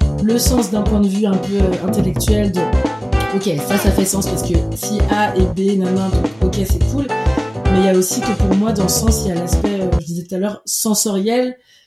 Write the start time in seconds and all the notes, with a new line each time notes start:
0.01 D2, kick, closed hi-hat
0.18 F#3 B3, closed hi-hat
0.29 C3 E3 F#3 B3, closed hi-hat
0.46 E2, kick, snare, closed hi-hat
0.57 snare
0.74 D2 C3 E3 F#3 B3, closed hi-hat
0.86 D2 F#3 B3, kick, closed hi-hat
1.03 closed hi-hat
1.15 closed hi-hat
1.31 C3 E3 F#3 B3, snare
1.42 D2, open hi-hat
1.59 D2 C3 E3 F#3 B3, kick, snare, closed hi-hat
1.71 snare
1.88 A2 C3 E3 F#3 B3, high tom
1.99 B1 F#3 B3, mid tom
2.16 A#1, floor tom
2.28 A1 A2, kick, closed hi-hat
2.45 G3 B3, closed hi-hat
2.56 C3 E3 G3 B3 C4 A4, closed hi-hat
2.73 C2 G3 E4 C5, kick, snare, closed hi-hat
2.84 A2 E3 C4 A4, snare
3.01 A1 C3 G3 B3, closed hi-hat
3.12 A1 E3 G3 B3 C4 G4, kick, closed hi-hat
3.30 closed hi-hat
3.41 closed hi-hat
3.58 C3 G3 B3, snare, closed hi-hat
3.69 A1 A2 E3 C4 G4, open hi-hat
3.86 A1 C3 G3 B3, kick, snare, closed hi-hat
3.98 snare
4.13 E2, closed hi-hat
4.24 B1 C3 G3 B3, snare, closed hi-hat
4.41 A#1, closed hi-hat
4.54 A1 A2, kick, closed hi-hat
4.71 G3 B3, closed hi-hat
4.82 C3 G3 B3, closed hi-hat
5.00 C2, kick, snare, closed hi-hat
5.11 A2, snare
5.27 A1 C3 G3 B3, closed hi-hat
5.39 A1 G3 B3, kick, closed hi-hat
5.57 closed hi-hat
5.68 closed hi-hat
5.84 C3 G3 B3, snare, closed hi-hat
5.95 A1 A2, open hi-hat
6.12 A1 C3 G3 B3, kick, snare, closed hi-hat
6.24 A2, snare
6.41 E2 C3 G3 B3, kick, closed hi-hat
6.52 B1 G3 B3, snare, closed hi-hat
6.69 A#1, kick, closed hi-hat
6.81 A1 A2, kick, closed hi-hat
6.98 G3 B3, closed hi-hat
7.09 C3 E3 G3 B3 C4 A4, closed hi-hat
7.26 C2 G3 E4 C5, kick, snare, closed hi-hat
7.37 A2 E3 C4 A4, snare
7.54 A1 C3 G3 B3, closed hi-hat
7.64 A1 E3 G3 B3 C4 G4, kick, closed hi-hat
7.83 closed hi-hat
7.94 closed hi-hat
8.11 C3 G3 B3, snare, closed hi-hat
8.21 A1 A2 E3 C4 G4, open hi-hat
8.39 A1 C3 G3 B3, kick, snare, closed hi-hat
8.51 snare
8.68 E2, closed hi-hat
8.79 E2 C3 G3 B3, snare, closed hi-hat
8.96 D#2, closed hi-hat
9.07 D2, kick, closed hi-hat
9.24 F#3 B3, closed hi-hat
9.36 C3 E3 F#3 B3, closed hi-hat
9.53 E2, kick, snare, closed hi-hat
9.64 snare
9.81 D2 C3 E3 F#3 B3, closed hi-hat
9.92 D2 F#3 B3, kick, closed hi-hat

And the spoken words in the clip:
le sens d'un point de vue un peu euh, intellectuel de ok ça ça fait sens parce que si A et B nanan donc ok c'est cool. Mais il y a aussi que pour moi dans ce sens il y a l'aspect je disais tout à l'heure sensoriel